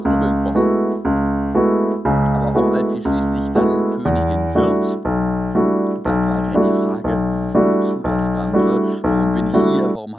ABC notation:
X:1
M:4/4
L:1/8
Q:"Swing" 1/4=120
K:Edor
V:1 name="Grand piano"
C,,2 [^G,A,B,EF] z C,,2 [G,A,B,EF] z | [C,,C,]2 [^G,A,B,EF] z C,,2 [G,A,B,EF] z | E,,2 [G,A,DEF] z B,,,2 [G,A,DEF] z | B,,,2 [G,A,DEF] z B,,,2 [G,A,DEF] z |
B,,,2 [G,A,DEF] z B,,,2 [G,A,DEF] z |]